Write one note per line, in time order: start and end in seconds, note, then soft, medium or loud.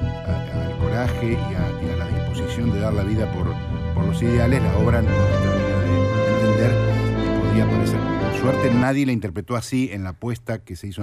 0.01 0.09 E1 soft
0.01 0.10 E2 soft
0.01 0.26 B4 soft
0.01 0.26 E5 soft
0.01 0.28 G#5 soft
0.27 0.36 E1 soft
0.27 0.36 E2 soft
0.27 0.52 B4 soft
0.27 0.52 E5 soft
0.27 0.55 G#5 soft
0.53 0.61 E1 medium
0.53 0.62 E2 medium
0.53 0.78 B4 soft
0.53 0.79 E5 soft
0.53 0.80 G#5 soft
0.62 4.52 E3 soft
0.66 4.56 G3 soft
0.71 4.61 D4 soft
0.75 4.65 B4 soft
0.75 1.04 B4 soft
0.80 0.88 E1 medium
0.80 0.86 E2 soft
0.80 0.88 E2 medium
0.80 1.05 D5 medium
0.80 1.05 G5 soft
0.87 0.94 E2 soft
0.95 1.01 E2 soft
1.02 1.08 E2 soft
1.02 1.13 E2 medium
1.02 1.31 B4 soft
1.06 1.14 E1 medium
1.06 1.16 E2 soft
1.06 1.31 D5 soft
1.06 1.32 G5 soft
1.17 1.23 E2 soft
1.25 1.31 E2 soft
1.31 1.40 E1 medium
1.31 1.39 E2 medium
1.31 1.39 E2 soft
1.31 1.57 B4 medium
1.31 1.57 D5 soft
1.31 1.57 G5 medium
1.40 1.46 E2 soft
1.47 1.53 E2 soft
1.54 1.66 E1 medium
1.54 1.61 E2 soft
1.54 1.65 E2 medium
1.58 1.68 E2 soft
1.58 1.84 B4 soft
1.58 1.83 D5 soft
1.58 1.83 G5 medium
1.69 1.76 E2 soft
1.77 1.83 E2 soft
1.83 1.92 E1 medium
1.83 1.91 E2 medium
1.83 1.91 E2 soft
1.83 2.10 B4 medium
1.83 2.09 D5 medium
1.83 2.10 G5 medium
1.92 1.98 E2 soft
1.99 2.06 E2 soft
2.07 2.19 E1 medium
2.07 2.13 E2 soft
2.07 2.18 E2 medium
2.07 2.35 D5 soft
2.11 2.20 E2 soft
2.11 2.36 B4 soft
2.11 2.36 G5 soft
2.21 2.28 E2 soft
2.29 2.35 E2 soft
2.36 2.45 E1 medium
2.36 2.43 E2 soft
2.36 2.45 E2 soft
2.36 2.62 B4 soft
2.36 2.62 D5 soft
2.36 2.63 G5 soft
2.44 2.50 E2 soft
2.51 2.58 E2 soft
2.59 2.71 E1 soft
2.59 2.65 E2 soft
2.59 2.70 E2 soft
2.63 2.73 E2 soft
2.63 2.89 B4 soft
2.63 2.89 D5 soft
2.63 2.89 G5 soft
2.74 2.81 E2 soft
2.82 2.88 E2 soft
2.90 2.98 E1 soft
2.90 2.96 E2 soft
2.90 2.98 E2 medium
2.90 3.16 B4 soft
2.90 3.15 D5 soft
2.90 3.17 G5 soft
2.97 3.04 E2 soft
3.05 3.11 E2 soft
3.13 3.19 E2 soft
3.13 3.24 E2 soft
3.13 3.43 D5 soft
3.17 3.25 E1 soft
3.17 3.27 E2 soft
3.17 3.43 B4 soft
3.17 3.43 G5 soft
3.28 3.34 E2 soft
3.35 3.42 E2 soft
3.43 3.51 E1 soft
3.43 3.51 E2 soft
3.43 3.49 E2 soft
3.43 3.70 B4 soft
3.43 3.70 D5 soft
3.43 3.71 G5 soft
3.51 3.57 E2 soft
3.58 3.65 E2 soft
3.66 3.78 E1 soft
3.66 3.72 E2 medium
3.70 3.78 E2 soft
3.70 3.80 E2 soft
3.70 3.96 B4 soft
3.70 3.96 D5 soft
3.70 3.97 G5 soft
3.81 3.87 E2 medium
3.89 3.95 E2 medium
3.97 4.05 E1 soft
3.97 4.03 E2 medium
3.97 4.05 E2 soft
3.97 4.23 B4 soft
3.97 4.22 D5 soft
3.97 4.23 G5 soft
4.04 4.10 E2 medium
4.12 4.18 E2 medium
4.19 4.26 E2 medium
4.23 4.32 E1 soft
4.23 4.32 E2 soft
4.23 4.34 E2 medium
4.23 4.51 B4 soft
4.23 4.49 C5 medium
4.23 4.50 C5 medium
4.23 4.31 C5 medium
4.23 4.54 C5 medium
4.23 4.51 D5 soft
4.23 4.50 G5 soft
4.35 4.41 E2 medium
4.42 4.49 E2 medium
4.50 4.59 E1 soft
4.50 4.57 E2 medium
4.50 4.60 E2 soft
4.50 4.57 A4 medium
4.50 4.78 A4 medium
4.50 4.79 A4 medium
4.50 4.78 B4 soft
4.50 4.78 D5 soft
4.50 4.78 G5 soft
4.58 4.65 E2 medium
4.66 4.73 E2 medium
4.74 4.86 E1 soft
4.74 4.81 E2 medium
4.74 5.05 B4 medium
4.78 4.86 E2 soft
4.78 4.88 E2 medium
4.78 5.05 B4 medium
4.78 5.05 B4 soft
4.78 4.87 B4 medium
4.78 4.91 B4 medium
4.78 5.06 B4 medium
4.78 5.05 D5 medium
4.78 5.05 G5 soft
4.89 4.96 E2 medium
4.97 5.04 E2 medium
5.03 6.07 G1 medium
5.03 6.07 G2 loud
5.03 5.81 G2 loud
5.03 6.14 G2 medium
5.03 5.30 D4 medium
5.03 5.31 C5 loud
5.03 5.32 C5 loud
5.03 5.31 C5 loud
5.03 5.14 C5 loud
5.03 5.32 C5 loud
5.19 5.96 G3 medium
5.30 5.59 C4 medium
5.30 5.84 D4 medium
5.30 5.57 D5 loud
5.30 5.40 D5 loud
5.30 5.61 D5 loud
5.30 5.59 D5 loud
5.45 5.70 C5 medium
5.58 5.85 D4 medium
5.58 5.66 C5 loud
5.58 5.64 C5 loud
5.58 5.83 C5 loud
5.58 5.85 C5 medium
5.58 6.13 D5 medium
5.71 6.49 C5 medium
5.84 6.11 C4 medium
5.84 6.13 D4 medium
5.84 6.87 C5 loud
5.84 6.88 C5 loud
5.84 6.92 C5 loud
5.97 6.13 G3 medium
6.10 8.22 A1 medium
6.10 8.17 A1 medium
6.10 7.15 A2 medium
6.10 8.17 A2 medium
6.10 6.36 A3 medium
6.10 6.36 F4 medium
6.23 7.02 C4 medium
6.37 6.64 C4 medium
6.37 6.88 F4 medium
6.37 6.64 A4 medium
6.63 6.90 A3 medium
6.63 6.90 F4 medium
6.63 7.18 F5 medium
6.77 7.54 C5 medium
6.89 7.15 C4 medium
6.89 7.18 F4 medium
6.89 6.96 A4 medium
6.89 7.16 A4 loud
6.89 7.16 A4 medium
6.89 7.17 A4 medium
7.03 7.28 C4 medium
7.15 8.23 A2 medium
7.15 7.41 A3 medium
7.15 7.41 C4 medium
7.15 7.21 E4 medium
7.15 7.41 E4 medium
7.15 7.41 E4 loud
7.15 7.41 E4 medium
7.15 7.42 E4 medium
7.29 7.67 C4 medium
7.40 8.07 E3 medium
7.40 7.68 A3 medium
7.40 7.68 C4 medium
7.40 7.67 E4 medium
7.40 7.68 E4 medium
7.40 7.54 E4 loud
7.40 7.70 E4 medium
7.55 7.80 C5 medium
7.68 7.93 A3 medium
7.68 7.94 C4 medium
7.68 7.93 C4 medium
7.68 7.94 F4 medium
7.68 7.94 F4 loud
7.68 7.94 F4 medium
7.68 7.94 F4 loud
7.68 7.77 F4 medium
7.82 8.58 C5 medium
7.93 8.21 A3 medium
7.93 8.21 C4 medium
7.93 8.33 C4 medium
7.93 8.20 E4 medium
7.93 8.06 E4 loud
7.93 8.22 E4 medium
7.93 8.21 E4 medium
8.08 8.23 E3 medium
8.19 8.83 G1 medium
8.19 8.83 G2 medium
8.19 8.45 D4 medium
8.19 8.25 G4 medium
8.19 8.46 G4 loud
8.19 8.46 G4 medium
8.19 8.49 G4 medium
8.19 8.47 G4 medium
8.34 8.83 C4 medium
8.45 8.73 C4 medium
8.45 8.83 D4 medium
8.45 8.51 C5 medium
8.45 8.72 C5 loud
8.45 8.55 C5 medium
8.45 8.74 C5 loud
8.45 8.73 C5 medium
8.60 8.83 C5 medium
8.72 8.83 D4 medium
8.72 8.83 A4 loud
8.72 8.83 D5 medium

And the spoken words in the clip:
a- al coraje y a, y a la disposición de dar la vida por, por los ideales, la obra no se termina de entender y podría parecer, por suerte nadie la interpretó así en la puesta que se hizo